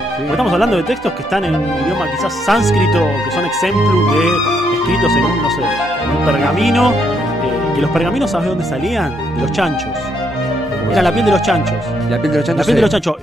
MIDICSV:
0, 0, Header, 1, 6, 480
1, 0, Start_track
1, 0, Tempo, 380228
1, 356, Time_signature, 3, 2, 24, 8
1, 6113, Tempo, 389105
1, 8513, Tempo, 404040
1, 10433, Tempo, 385356
1, 16140, End_track
2, 0, Start_track
2, 0, Title_t, "Violin section"
2, 0, Program_c, 0, 48
2, 112, Note_on_c, 0, 79, 66
2, 209, Note_off_c, 0, 79, 0
2, 349, Note_on_c, 0, 77, 85
2, 446, Note_off_c, 0, 77, 0
2, 594, Note_on_c, 0, 79, 78
2, 691, Note_off_c, 0, 79, 0
2, 831, Note_on_c, 0, 77, 75
2, 929, Note_off_c, 0, 77, 0
2, 1084, Note_on_c, 0, 79, 77
2, 1180, Note_off_c, 0, 79, 0
2, 1316, Note_on_c, 0, 77, 77
2, 1413, Note_off_c, 0, 77, 0
2, 1556, Note_on_c, 0, 74, 67
2, 1653, Note_off_c, 0, 74, 0
2, 1796, Note_on_c, 0, 79, 83
2, 1845, Note_off_c, 0, 79, 0
2, 1925, Note_on_c, 0, 77, 66
2, 1972, Note_off_c, 0, 77, 0
2, 2031, Note_on_c, 0, 79, 86
2, 2263, Note_on_c, 0, 80, 84
2, 2269, Note_off_c, 0, 79, 0
2, 2504, Note_on_c, 0, 82, 84
2, 2510, Note_off_c, 0, 80, 0
2, 2751, Note_off_c, 0, 82, 0
2, 2758, Note_on_c, 0, 84, 87
2, 2854, Note_off_c, 0, 84, 0
2, 3000, Note_on_c, 0, 82, 84
2, 3228, Note_on_c, 0, 80, 96
2, 3234, Note_off_c, 0, 82, 0
2, 3463, Note_on_c, 0, 82, 91
2, 3471, Note_off_c, 0, 80, 0
2, 3702, Note_off_c, 0, 82, 0
2, 3709, Note_on_c, 0, 80, 80
2, 3805, Note_off_c, 0, 80, 0
2, 3939, Note_on_c, 0, 82, 90
2, 4179, Note_off_c, 0, 82, 0
2, 4190, Note_on_c, 0, 80, 96
2, 4421, Note_on_c, 0, 82, 89
2, 4422, Note_off_c, 0, 80, 0
2, 4657, Note_off_c, 0, 82, 0
2, 4661, Note_on_c, 0, 84, 103
2, 5138, Note_off_c, 0, 84, 0
2, 5153, Note_on_c, 0, 86, 98
2, 5381, Note_on_c, 0, 87, 100
2, 5393, Note_off_c, 0, 86, 0
2, 5626, Note_off_c, 0, 87, 0
2, 5635, Note_on_c, 0, 86, 112
2, 5874, Note_off_c, 0, 86, 0
2, 5878, Note_on_c, 0, 84, 93
2, 6113, Note_off_c, 0, 84, 0
2, 6125, Note_on_c, 0, 82, 113
2, 6593, Note_on_c, 0, 84, 99
2, 6598, Note_off_c, 0, 82, 0
2, 6833, Note_off_c, 0, 84, 0
2, 6834, Note_on_c, 0, 82, 98
2, 6930, Note_off_c, 0, 82, 0
2, 7067, Note_on_c, 0, 80, 102
2, 7304, Note_on_c, 0, 77, 91
2, 7306, Note_off_c, 0, 80, 0
2, 7538, Note_on_c, 0, 75, 100
2, 7548, Note_off_c, 0, 77, 0
2, 7661, Note_on_c, 0, 74, 79
2, 7665, Note_off_c, 0, 75, 0
2, 7711, Note_off_c, 0, 74, 0
2, 7779, Note_on_c, 0, 75, 90
2, 8017, Note_on_c, 0, 77, 94
2, 8019, Note_off_c, 0, 75, 0
2, 8116, Note_off_c, 0, 77, 0
2, 8262, Note_on_c, 0, 79, 87
2, 8503, Note_on_c, 0, 77, 96
2, 8505, Note_off_c, 0, 79, 0
2, 8746, Note_off_c, 0, 77, 0
2, 8751, Note_on_c, 0, 75, 80
2, 8983, Note_on_c, 0, 70, 80
2, 8991, Note_off_c, 0, 75, 0
2, 10190, Note_on_c, 0, 74, 59
2, 10194, Note_off_c, 0, 70, 0
2, 10415, Note_off_c, 0, 74, 0
2, 10432, Note_on_c, 0, 75, 58
2, 10529, Note_off_c, 0, 75, 0
2, 10678, Note_on_c, 0, 77, 54
2, 10774, Note_off_c, 0, 77, 0
2, 10922, Note_on_c, 0, 79, 57
2, 11018, Note_off_c, 0, 79, 0
2, 11170, Note_on_c, 0, 80, 60
2, 11401, Note_off_c, 0, 80, 0
2, 11414, Note_on_c, 0, 82, 69
2, 11507, Note_off_c, 0, 82, 0
2, 11643, Note_on_c, 0, 80, 61
2, 11739, Note_off_c, 0, 80, 0
2, 11882, Note_on_c, 0, 79, 74
2, 12349, Note_off_c, 0, 79, 0
2, 12356, Note_on_c, 0, 75, 68
2, 12590, Note_off_c, 0, 75, 0
2, 12598, Note_on_c, 0, 77, 73
2, 12692, Note_off_c, 0, 77, 0
2, 12826, Note_on_c, 0, 75, 75
2, 13057, Note_on_c, 0, 74, 67
2, 13061, Note_off_c, 0, 75, 0
2, 13154, Note_off_c, 0, 74, 0
2, 13304, Note_on_c, 0, 75, 68
2, 13400, Note_off_c, 0, 75, 0
2, 13538, Note_on_c, 0, 77, 82
2, 13763, Note_on_c, 0, 79, 81
2, 13775, Note_off_c, 0, 77, 0
2, 14004, Note_off_c, 0, 79, 0
2, 14006, Note_on_c, 0, 80, 74
2, 14103, Note_off_c, 0, 80, 0
2, 14249, Note_on_c, 0, 77, 74
2, 14345, Note_off_c, 0, 77, 0
2, 14490, Note_on_c, 0, 75, 56
2, 14586, Note_off_c, 0, 75, 0
2, 14728, Note_on_c, 0, 74, 63
2, 15925, Note_off_c, 0, 74, 0
2, 16140, End_track
3, 0, Start_track
3, 0, Title_t, "Viola section"
3, 0, Program_c, 1, 48
3, 0, Note_on_c, 1, 75, 72
3, 337, Note_off_c, 1, 75, 0
3, 347, Note_on_c, 1, 74, 68
3, 823, Note_off_c, 1, 74, 0
3, 834, Note_on_c, 1, 71, 63
3, 1308, Note_off_c, 1, 71, 0
3, 1317, Note_on_c, 1, 74, 65
3, 1800, Note_off_c, 1, 74, 0
3, 1804, Note_on_c, 1, 72, 63
3, 2759, Note_off_c, 1, 72, 0
3, 2763, Note_on_c, 1, 70, 70
3, 3240, Note_off_c, 1, 70, 0
3, 3242, Note_on_c, 1, 68, 68
3, 3713, Note_on_c, 1, 72, 74
3, 3716, Note_off_c, 1, 68, 0
3, 4646, Note_off_c, 1, 72, 0
3, 4673, Note_on_c, 1, 68, 69
3, 5144, Note_off_c, 1, 68, 0
3, 5159, Note_on_c, 1, 65, 80
3, 6116, Note_on_c, 1, 67, 73
3, 6120, Note_off_c, 1, 65, 0
3, 6584, Note_off_c, 1, 67, 0
3, 6594, Note_on_c, 1, 65, 73
3, 7067, Note_on_c, 1, 72, 83
3, 7074, Note_off_c, 1, 65, 0
3, 7541, Note_off_c, 1, 72, 0
3, 7546, Note_on_c, 1, 70, 68
3, 8511, Note_off_c, 1, 70, 0
3, 8513, Note_on_c, 1, 68, 68
3, 8990, Note_off_c, 1, 68, 0
3, 8995, Note_on_c, 1, 67, 62
3, 10176, Note_off_c, 1, 67, 0
3, 10921, Note_on_c, 1, 70, 48
3, 11368, Note_off_c, 1, 70, 0
3, 11407, Note_on_c, 1, 67, 45
3, 11882, Note_on_c, 1, 75, 51
3, 11884, Note_off_c, 1, 67, 0
3, 12349, Note_off_c, 1, 75, 0
3, 12354, Note_on_c, 1, 72, 57
3, 12830, Note_off_c, 1, 72, 0
3, 12833, Note_on_c, 1, 70, 63
3, 13306, Note_off_c, 1, 70, 0
3, 13308, Note_on_c, 1, 68, 60
3, 13784, Note_off_c, 1, 68, 0
3, 13784, Note_on_c, 1, 75, 63
3, 14247, Note_off_c, 1, 75, 0
3, 14252, Note_on_c, 1, 72, 57
3, 14728, Note_on_c, 1, 70, 50
3, 14731, Note_off_c, 1, 72, 0
3, 15926, Note_off_c, 1, 70, 0
3, 16140, End_track
4, 0, Start_track
4, 0, Title_t, "Violin section"
4, 0, Program_c, 2, 48
4, 836, Note_on_c, 2, 59, 46
4, 838, Note_on_c, 2, 67, 48
4, 937, Note_off_c, 2, 59, 0
4, 939, Note_off_c, 2, 67, 0
4, 1321, Note_on_c, 2, 59, 51
4, 1322, Note_on_c, 2, 67, 54
4, 1422, Note_off_c, 2, 59, 0
4, 1423, Note_off_c, 2, 67, 0
4, 2275, Note_on_c, 2, 60, 51
4, 2276, Note_on_c, 2, 67, 52
4, 2376, Note_off_c, 2, 60, 0
4, 2377, Note_off_c, 2, 67, 0
4, 2762, Note_on_c, 2, 67, 57
4, 2764, Note_on_c, 2, 60, 52
4, 2863, Note_off_c, 2, 67, 0
4, 2865, Note_off_c, 2, 60, 0
4, 3710, Note_on_c, 2, 60, 52
4, 3713, Note_on_c, 2, 67, 53
4, 3811, Note_off_c, 2, 60, 0
4, 3814, Note_off_c, 2, 67, 0
4, 4187, Note_on_c, 2, 60, 60
4, 4190, Note_on_c, 2, 67, 60
4, 4288, Note_off_c, 2, 60, 0
4, 4291, Note_off_c, 2, 67, 0
4, 5139, Note_on_c, 2, 63, 61
4, 5139, Note_on_c, 2, 65, 54
4, 5240, Note_off_c, 2, 63, 0
4, 5240, Note_off_c, 2, 65, 0
4, 5619, Note_on_c, 2, 63, 66
4, 5622, Note_on_c, 2, 65, 66
4, 5720, Note_off_c, 2, 63, 0
4, 5723, Note_off_c, 2, 65, 0
4, 6581, Note_on_c, 2, 68, 66
4, 6584, Note_on_c, 2, 62, 64
4, 6680, Note_off_c, 2, 68, 0
4, 6683, Note_off_c, 2, 62, 0
4, 7069, Note_on_c, 2, 62, 66
4, 7071, Note_on_c, 2, 68, 67
4, 7168, Note_off_c, 2, 62, 0
4, 7169, Note_off_c, 2, 68, 0
4, 7551, Note_on_c, 2, 67, 66
4, 7553, Note_on_c, 2, 63, 72
4, 7997, Note_off_c, 2, 63, 0
4, 8023, Note_on_c, 2, 62, 65
4, 8464, Note_off_c, 2, 67, 0
4, 8502, Note_off_c, 2, 62, 0
4, 8512, Note_on_c, 2, 60, 64
4, 8516, Note_on_c, 2, 68, 60
4, 8751, Note_off_c, 2, 60, 0
4, 8756, Note_on_c, 2, 62, 58
4, 8987, Note_on_c, 2, 67, 61
4, 8992, Note_off_c, 2, 68, 0
4, 8993, Note_off_c, 2, 62, 0
4, 8993, Note_on_c, 2, 63, 57
4, 9940, Note_off_c, 2, 63, 0
4, 9956, Note_off_c, 2, 67, 0
4, 9962, Note_on_c, 2, 62, 55
4, 9964, Note_on_c, 2, 65, 56
4, 10057, Note_off_c, 2, 62, 0
4, 10059, Note_off_c, 2, 65, 0
4, 10200, Note_on_c, 2, 74, 55
4, 10295, Note_off_c, 2, 74, 0
4, 10438, Note_on_c, 2, 75, 51
4, 10675, Note_off_c, 2, 75, 0
4, 10679, Note_on_c, 2, 77, 44
4, 10914, Note_on_c, 2, 79, 52
4, 10915, Note_off_c, 2, 77, 0
4, 11011, Note_off_c, 2, 79, 0
4, 11154, Note_on_c, 2, 80, 49
4, 11251, Note_off_c, 2, 80, 0
4, 11404, Note_on_c, 2, 82, 56
4, 11500, Note_off_c, 2, 82, 0
4, 11640, Note_on_c, 2, 80, 57
4, 11875, Note_off_c, 2, 80, 0
4, 11881, Note_on_c, 2, 79, 57
4, 12348, Note_off_c, 2, 79, 0
4, 12358, Note_on_c, 2, 75, 59
4, 12453, Note_off_c, 2, 75, 0
4, 12596, Note_on_c, 2, 77, 62
4, 12828, Note_off_c, 2, 77, 0
4, 12838, Note_on_c, 2, 75, 63
4, 13067, Note_off_c, 2, 75, 0
4, 13070, Note_on_c, 2, 74, 61
4, 13306, Note_off_c, 2, 74, 0
4, 13307, Note_on_c, 2, 75, 66
4, 13540, Note_off_c, 2, 75, 0
4, 13546, Note_on_c, 2, 77, 62
4, 13783, Note_off_c, 2, 77, 0
4, 13784, Note_on_c, 2, 79, 74
4, 14015, Note_off_c, 2, 79, 0
4, 14021, Note_on_c, 2, 80, 68
4, 14248, Note_on_c, 2, 77, 70
4, 14256, Note_off_c, 2, 80, 0
4, 14484, Note_off_c, 2, 77, 0
4, 14484, Note_on_c, 2, 75, 58
4, 14723, Note_off_c, 2, 75, 0
4, 14733, Note_on_c, 2, 74, 50
4, 15952, Note_off_c, 2, 74, 0
4, 16140, End_track
5, 0, Start_track
5, 0, Title_t, "Cello section"
5, 0, Program_c, 3, 48
5, 351, Note_on_c, 3, 50, 60
5, 754, Note_off_c, 3, 50, 0
5, 1792, Note_on_c, 3, 51, 65
5, 2194, Note_off_c, 3, 51, 0
5, 3230, Note_on_c, 3, 44, 65
5, 3630, Note_off_c, 3, 44, 0
5, 4658, Note_on_c, 3, 44, 77
5, 5065, Note_off_c, 3, 44, 0
5, 6115, Note_on_c, 3, 46, 79
5, 6513, Note_off_c, 3, 46, 0
5, 7543, Note_on_c, 3, 39, 71
5, 7992, Note_off_c, 3, 39, 0
5, 8025, Note_on_c, 3, 43, 61
5, 8503, Note_off_c, 3, 43, 0
5, 8507, Note_on_c, 3, 44, 61
5, 8987, Note_off_c, 3, 44, 0
5, 8993, Note_on_c, 3, 46, 57
5, 9429, Note_off_c, 3, 46, 0
5, 9474, Note_on_c, 3, 51, 60
5, 9588, Note_off_c, 3, 51, 0
5, 9606, Note_on_c, 3, 50, 54
5, 9718, Note_on_c, 3, 51, 62
5, 9723, Note_off_c, 3, 50, 0
5, 9955, Note_on_c, 3, 53, 62
5, 9958, Note_off_c, 3, 51, 0
5, 10196, Note_on_c, 3, 55, 57
5, 10197, Note_off_c, 3, 53, 0
5, 10430, Note_off_c, 3, 55, 0
5, 10430, Note_on_c, 3, 51, 47
5, 10860, Note_off_c, 3, 51, 0
5, 10914, Note_on_c, 3, 51, 46
5, 11341, Note_off_c, 3, 51, 0
5, 11401, Note_on_c, 3, 51, 43
5, 11825, Note_off_c, 3, 51, 0
5, 11877, Note_on_c, 3, 48, 54
5, 12300, Note_off_c, 3, 48, 0
5, 12357, Note_on_c, 3, 48, 56
5, 12777, Note_off_c, 3, 48, 0
5, 12829, Note_on_c, 3, 48, 61
5, 13248, Note_off_c, 3, 48, 0
5, 13303, Note_on_c, 3, 44, 70
5, 13725, Note_off_c, 3, 44, 0
5, 13776, Note_on_c, 3, 44, 60
5, 14196, Note_off_c, 3, 44, 0
5, 14243, Note_on_c, 3, 45, 57
5, 14670, Note_off_c, 3, 45, 0
5, 14722, Note_on_c, 3, 46, 52
5, 15157, Note_off_c, 3, 46, 0
5, 15210, Note_on_c, 3, 46, 50
5, 15309, Note_off_c, 3, 46, 0
5, 15454, Note_on_c, 3, 48, 50
5, 15696, Note_on_c, 3, 50, 53
5, 15698, Note_off_c, 3, 48, 0
5, 15941, Note_on_c, 3, 51, 49
5, 15942, Note_off_c, 3, 50, 0
5, 16140, Note_off_c, 3, 51, 0
5, 16140, End_track
6, 0, Start_track
6, 0, Title_t, "Double bass section"
6, 0, Program_c, 4, 48
6, 354, Note_on_c, 4, 38, 57
6, 756, Note_off_c, 4, 38, 0
6, 1797, Note_on_c, 4, 39, 61
6, 2197, Note_off_c, 4, 39, 0
6, 3239, Note_on_c, 4, 32, 65
6, 3635, Note_off_c, 4, 32, 0
6, 4665, Note_on_c, 4, 32, 69
6, 5068, Note_off_c, 4, 32, 0
6, 6114, Note_on_c, 4, 34, 78
6, 6512, Note_off_c, 4, 34, 0
6, 7551, Note_on_c, 4, 39, 67
6, 7996, Note_off_c, 4, 39, 0
6, 8035, Note_on_c, 4, 31, 66
6, 8508, Note_off_c, 4, 31, 0
6, 8518, Note_on_c, 4, 32, 59
6, 8993, Note_off_c, 4, 32, 0
6, 8994, Note_on_c, 4, 34, 58
6, 9944, Note_off_c, 4, 34, 0
6, 9959, Note_on_c, 4, 34, 55
6, 10194, Note_off_c, 4, 34, 0
6, 10437, Note_on_c, 4, 39, 44
6, 10864, Note_off_c, 4, 39, 0
6, 10927, Note_on_c, 4, 39, 45
6, 11348, Note_off_c, 4, 39, 0
6, 11405, Note_on_c, 4, 39, 49
6, 11827, Note_off_c, 4, 39, 0
6, 11886, Note_on_c, 4, 36, 52
6, 12304, Note_off_c, 4, 36, 0
6, 12358, Note_on_c, 4, 36, 56
6, 12777, Note_off_c, 4, 36, 0
6, 12838, Note_on_c, 4, 36, 56
6, 13252, Note_off_c, 4, 36, 0
6, 13308, Note_on_c, 4, 32, 59
6, 13728, Note_off_c, 4, 32, 0
6, 13782, Note_on_c, 4, 32, 62
6, 14199, Note_off_c, 4, 32, 0
6, 14251, Note_on_c, 4, 33, 56
6, 14673, Note_off_c, 4, 33, 0
6, 14729, Note_on_c, 4, 34, 47
6, 15160, Note_off_c, 4, 34, 0
6, 15217, Note_on_c, 4, 34, 47
6, 15649, Note_off_c, 4, 34, 0
6, 15699, Note_on_c, 4, 34, 43
6, 16135, Note_off_c, 4, 34, 0
6, 16140, End_track
0, 0, End_of_file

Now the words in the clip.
Sí. Porque estamos hablando de textos que están en idioma quizás sánscrito o que son de escritos en un, no sé, en un pergamino, eh, que los pergaminos, ¿sabes de dónde salían? De los chanchos. ¿Cómo es Era la piel de los chanchos. La piel de los chanchos. La piel de los chanchos.